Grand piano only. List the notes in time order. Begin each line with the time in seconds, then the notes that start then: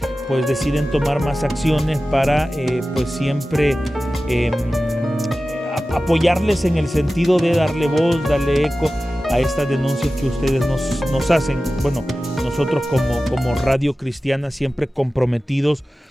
0.03 C5
0.42 C#5
1.02 A#4
1.22 G#4
3.55 G4
3.95 A4
4.53 C5
4.73 D5
5.31 D#5
5.91 A#4
7.67 A#4
7.96 A#4
8.25 C#5
8.64 F5
9.24 D#5
9.43 C#5
10.61 D5
11.02 C5
11.20 A#4
12.38 A#4
12.68 A#4
12.98 D5
13.37 F5